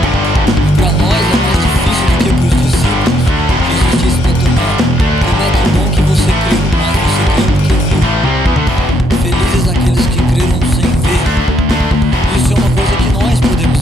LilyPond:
<<
  \new Staff \with { instrumentName = "Distorted electric guitar" } { \clef bass \time 4/4 \key e \minor \tempo 4 = 139 <g, d>16 <g, d g>8 <g, d>16 <g, d>16 <g, d>8 <g, d>8 <g, d>16 <a, e a>8 <c g c'>8 <e b>16 <d a>16 | <e, b,>16 <f, c f>8 <e, b,>16 <e, b,>16 <e, b,>8 <e, b,>8 <e, b,>16 <g, d g>8 <e, b,>8 <d a d'>8 | <e, b,>16 <f, c f>8 <e, b,>16 <e, b,>16 <e, b,>8 <e, b,>8 <e, b,>16 <g, d g>8 <e, b,>8 <d a d'>8 | <g, d>16 <g, d g>8 <g, d>16 <g, d>16 <g, d>8 <g, d>8 <g, d>16 <a, e a>8 <g, d>8 <e b e'>8 |
<g, d>16 <g, d g>8 <g, d>16 <g, d>16 <g, d>8 <g, d>8 <g, d>16 <a, e a>8 <c g c'>8 <e b>16 <d a>16 | <e, b, e>8 <e, b,>8 <e, b,>8 <e, b, e>8 <e, b,>8 <e, b,>8 <e, b,>8 <e, b,>8 | <e, b,>8 <e, b,>8 <e, b,>8 <e, b, e>8 <d a d'>8 <d a>8 <d a d'>8 <d a>8 | <e, b, e>8 <e, b,>8 <e, b,>8 <e, b, e>8 <e, b,>8 <e, b,>8 <e, b,>8 <e, b,>8 | }
  \new Staff \with { instrumentName = "Distorted electric guitar" } { \clef bass \time 4/4 \key e \minor <g, d>16 <g, d g>8 <g, d>16 <g, d>16 <g, d>8 <g, d>8 <g, d>16 <a, e a>8 <c g c'>8 <e b>16 <d a>16 | <e, b,>16 <f, c f>8 <e, b,>16 <e, b,>16 <e, b,>8 <e, b,>8 <e, b,>16 <g, d g>8 <e, b,>8 <d a d'>8 | <e, b,>16 <f, c f>8 <e, b,>16 <e, b,>16 <e, b,>8 <e, b,>8 <e, b,>16 <g, d g>8 <e, b,>8 <d a d'>8 | <g, d>16 <g, d g>8 <g, d>16 <g, d>16 <g, d>8 <g, d>8 <g, d>16 <a, e a>8 <g, d>8 <e b e'>8 |
<g, d>16 <g, d g>8 <g, d>16 <g, d>16 <g, d>8 <g, d>8 <g, d>16 <a, e a>8 <c g c'>8 <e b>16 <d a>16 | <e, b, e>8 <e, b,>8 <e, b,>8 <e, b, e>8 <e, b,>8 <e, b,>8 <e, b,>8 <e, b,>8 | <e, b,>8 <e, b,>8 <e, b,>8 <e, b, e>8 <d a d'>8 <d a>8 <d a d'>8 <d a>8 | <e, b, e>8 <e, b,>8 <e, b,>8 <e, b, e>8 <e, b,>8 <e, b,>8 <e, b,>8 <e, b,>8 | }
  \new Staff \with { instrumentName = "Picked electric bass" } { \clef bass \time 4/4 \key e \minor g,,16 g,,8 g,,16 g,,16 g,,8 g,,8 g,,16 a,,8 c,8 e,16 d,16 | e,,16 f,,8 e,,16 e,,16 e,,8 e,,8 e,,16 g,,8 e,,8 d,8 | e,,16 f,,8 e,,16 e,,16 e,,8 e,,8 e,,16 g,,8 e,,8 d,8 | g,,16 g,,8 g,,16 g,,16 g,,8 g,,8 g,,16 a,,8 g,,8 e,8 |
g,,16 g,,8 g,,16 g,,16 g,,8 g,,8 g,,16 a,,8 c,8 e,16 d,16 | e,,8 e,,8 e,,8 e,,8 a,,8 e,,8 e,,8 e,,8 | e,,8 e,,8 e,,8 e,,8 d,8 d,8 d,8 d,8 | e,,8 e,,8 e,,8 e,,8 a,,8 e,,8 e,,8 e,,8 | }
  \new DrumStaff \with { instrumentName = "Drums" } \drummode { \time 4/4 <cymc bd>16 bd16 cymc16 bd16 <cymc sn>16 bd16 cymc16 bd16 cymc16 bd16 <cymc bd>8 <cymc sn>8 <cymc bd>16 bd16 | <cymc bd>16 bd16 cymc16 bd16 <cymc sn>16 bd16 cymc16 bd16 cymc16 bd16 <cymc bd>8 <cymc sn>8 <cymc bd>8 | <cymc bd>16 bd16 cymc16 bd16 <cymc sn>16 bd16 cymc16 bd16 cymc16 bd16 <cymc bd>8 <cymc sn>8 <cymc bd>8 | <cymc bd>16 bd16 cymc16 bd16 <cymc sn>16 bd16 cymc16 bd16 cymc16 bd16 <cymc bd>8 <cymc sn>8 <cymc bd>8 |
<cymc bd>16 bd16 cymc16 bd16 <cymc sn>16 bd16 cymc16 bd16 cymc16 bd16 <cymc bd>8 tommh8 bd16 tomfh16 | <hho bd>16 bd16 bd16 bd16 <hho bd sn>16 bd16 bd16 bd16 <hho bd>16 bd16 bd16 bd16 <hho bd sn>16 bd16 bd16 bd16 | <hho bd>16 bd16 bd16 bd16 <hho bd sn>16 bd16 bd16 bd16 <hho bd>16 bd16 bd16 bd16 <hho bd sn>16 bd16 bd16 bd16 | <hho bd>16 bd16 bd16 bd16 <hho bd sn>16 bd16 bd16 bd16 <hho bd>16 bd16 bd16 bd16 <hho bd sn>16 bd16 bd16 bd16 | }
>>